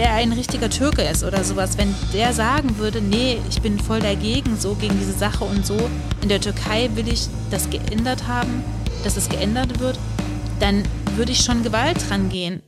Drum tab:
CC |----------------|x---------------|----------------|x---------------|
HH |o---o---o---o---|----o---o---o---|o---o---o---o---|----o---o---o---|
SD |----o-------o---|----o-------o---|----o------oo---|----o-------o---|
BD |o-------o-o-----|o-o----oo-------|o-o----oo-------|o-o----oo-------|

CC |----------------|x---------------|----------------|
HH |o---o---o---o---|----o---o---o---|o---o---o---o---|
SD |----o-------o---|----o-------o---|--o-o------oo---|
BD |o------oo-------|o-o----oo-------|o-o----oo-------|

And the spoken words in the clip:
er ein richtiger Türke ist oder sowas. Wenn der sagen würde, nee, ich bin voll dagegen, so gegen diese Sache und so, in der Türkei will ich das geändert haben, dass es geändert wird, dann würde ich schon Gewalt dran gehen.